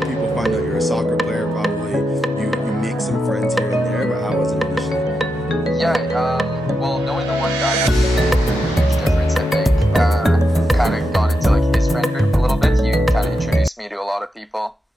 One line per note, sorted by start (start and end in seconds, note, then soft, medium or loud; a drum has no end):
0.00 0.74 D#2 medium
0.00 0.74 C#3 medium
0.00 0.71 D#3 medium
0.00 0.73 A3 medium
0.00 0.72 C#4 medium
0.00 0.73 F#4 medium
0.00 0.74 F#4 medium
0.00 0.74 A4 medium
0.00 0.14 C#5 medium
0.00 cross-stick medium
0.00 downlifter medium
0.16 0.46 C#5 loud
0.31 0.39 B4 medium
0.45 0.59 A4 medium
0.45 0.53 A4 medium
0.45 cross-stick medium
0.72 1.93 E2 medium
0.72 1.90 E3 medium
0.72 1.93 E3 medium
0.72 1.93 G#3 medium
0.72 1.91 B3 medium
0.72 1.93 D#4 medium
0.72 1.92 D#4 medium
0.72 1.04 B4 medium
0.77 1.93 G#4 medium
0.91 0.98 C#5 medium
1.05 1.32 B4 medium
1.05 1.13 D#5 medium
1.20 cross-stick loud
1.35 1.62 G#4 medium
1.35 1.42 B4 medium
1.64 1.92 G#4 medium
1.64 1.72 D#5 medium
1.64 cross-stick loud
1.91 3.09 C#3 medium
1.91 3.11 C#3 medium
1.91 3.11 G#3 medium
1.91 3.12 B3 medium
1.91 3.10 C#4 medium
1.91 3.12 E4 medium
1.91 3.11 E4 medium
1.91 2.79 G#4 medium
1.91 2.09 C#5 medium
1.96 3.12 B4 medium
2.24 cross-stick loud
2.53 cross-stick medium
2.69 2.76 B4 medium
2.99 3.06 B4 medium
3.10 4.28 B2 medium
3.10 4.30 B2 medium
3.10 4.30 F#3 medium
3.10 5.48 A3 medium
3.10 4.29 B3 medium
3.10 4.30 D#4 medium
3.10 4.29 D#4 medium
3.15 4.30 A4 medium
3.28 3.36 C#5 medium
3.43 3.73 C#5 medium
3.43 3.50 D#5 medium
3.57 cross-stick loud
3.72 3.80 B4 medium
3.72 4.03 D#5 loud
4.02 4.33 B4 medium
4.02 4.10 D#5 medium
4.29 5.49 D#2 medium
4.29 5.49 C#3 medium
4.29 5.47 D#3 medium
4.29 5.47 C#4 medium
4.29 5.49 F#4 medium
4.29 5.48 F#4 medium
4.29 4.90 C#5 medium
4.29 4.47 C#5 medium
4.34 5.49 A4 medium
4.61 cross-stick medium
4.77 cross-stick medium
4.92 5.22 C#5 medium
5.07 5.14 B4 medium
5.21 5.29 A4 medium
5.21 5.51 A4 medium
5.21 cross-stick medium
5.48 6.68 E2 medium
5.48 6.68 B2 medium
5.48 6.65 E3 medium
5.48 6.68 G#3 medium
5.48 6.66 B3 medium
5.48 6.68 D#4 medium
5.48 6.67 D#4 medium
5.48 5.58 G#4 medium
5.53 6.68 G#4 medium
5.66 5.97 B4 medium
5.66 5.73 C#5 medium
5.80 5.88 D#5 medium
5.95 6.09 C#5 medium
5.95 cross-stick loud
6.10 6.18 B4 medium
6.10 7.55 B4 medium
6.40 6.47 D#5 medium
6.40 cross-stick loud
6.67 7.87 C#2 medium
6.67 7.84 C#3 medium
6.67 7.87 C#3 medium
6.67 7.87 B3 medium
6.67 7.85 C#4 medium
6.67 6.76 D#4 soft
6.67 7.87 E4 medium
6.67 6.84 C#5 medium
6.67 reverse cymbal medium
6.72 7.87 B4 medium
6.76 7.89 E4 medium
7.28 7.84 E5 medium
7.44 7.51 B4 medium
7.74 7.81 B4 medium
7.85 8.73 B1 loud
7.85 9.03 B2 medium
7.85 9.04 B3 medium
7.85 9.05 D#4 medium
7.85 8.19 F#4 loud
7.85 kick loud
7.85 crash medium
7.85 downlifter medium
7.85 low conga medium
7.85 shaker medium
7.90 9.05 A4 medium
8.03 8.18 C#5 medium
8.17 8.73 A4 medium
8.17 8.26 D#5 medium
8.17 high conga medium
8.17 shaker medium
8.32 kick medium
8.32 cross-stick loud
8.32 shaker medium
8.47 8.55 B4 medium
8.47 low conga medium
8.47 shaker medium
8.63 high conga medium
8.77 8.98 C#2 medium
8.77 9.05 C#5 medium
8.77 8.85 D#5 medium
8.77 high conga medium
8.77 shaker medium
8.92 shaker medium
9.04 9.39 D#2 loud
9.04 10.22 D#3 medium
9.04 10.23 C#4 medium
9.04 10.23 F#4 medium
9.04 9.22 C#5 medium
9.04 9.53 D#5 loud
9.04 kick medium
9.04 low conga medium
9.04 shaker medium
9.09 10.24 A4 medium
9.36 cross-stick loud
9.36 shaker medium
9.52 9.97 C#5 loud
9.52 cross-stick medium
9.52 high conga medium
9.52 shaker medium
9.66 9.87 C#2 medium
9.66 kick loud
9.66 shaker medium
9.81 9.89 B4 medium
9.81 mid tom medium
9.96 10.17 D#2 loud
9.96 10.09 A4 medium
9.96 10.04 A4 medium
9.96 cross-stick medium
9.96 high conga medium
9.96 low conga medium
9.96 shaker medium
10.11 shaker medium
10.23 11.10 E2 loud
10.23 11.41 E3 medium
10.23 11.42 B3 medium
10.23 11.42 D#4 medium
10.23 12.29 G#4 medium
10.23 low conga medium
10.23 shaker medium
10.28 10.33 G4 medium
10.35 11.47 G#4 medium
10.41 10.48 C#5 medium
10.55 10.63 D#5 medium
10.55 high conga medium
10.55 shaker medium
10.70 kick medium
10.70 cross-stick loud
10.70 shaker medium
10.85 10.93 B4 medium
10.85 low conga medium
10.85 shaker medium
11.01 high conga medium
11.15 11.36 D#2 medium
11.15 11.23 D#5 medium
11.15 cross-stick loud
11.15 high conga medium
11.15 shaker medium
11.30 shaker medium
11.42 11.77 C#2 loud
11.42 12.59 C#3 medium
11.42 12.60 C#4 medium
11.42 11.51 D#4 medium
11.42 11.60 C#5 medium
11.42 kick medium
11.42 low conga medium
11.42 shaker medium
11.47 12.62 B4 medium
11.52 12.64 E4 medium
11.74 kick loud
11.74 cross-stick loud
11.74 shaker medium
11.90 high conga medium
11.90 shaker medium
12.03 cross-stick loud
12.03 shaker medium
12.19 12.27 B4 medium
12.19 mid tom medium
12.33 12.55 F#1 medium
12.33 high conga medium
12.33 low conga medium
12.33 shaker medium
12.49 12.56 B4 medium
12.49 shaker medium
12.61 13.48 B1 loud
12.61 13.68 B2 medium
12.61 13.68 B3 medium
12.61 13.68 D#4 medium
12.61 12.94 A4 medium
12.61 kick loud
12.61 low conga medium
12.61 shaker medium
12.66 13.68 A4 medium
12.79 12.86 C#5 medium
12.93 13.54 B4 loud
12.93 13.01 D#5 medium
12.93 high conga medium
12.93 shaker medium
13.08 kick medium
13.08 cross-stick loud
13.08 shaker medium
13.23 13.31 B4 medium
13.23 low conga medium
13.23 shaker medium
13.38 high conga medium
13.52 13.68 C#2 medium
13.52 13.68 C#5 loud
13.52 13.60 D#5 medium
13.52 high conga medium
13.52 shaker medium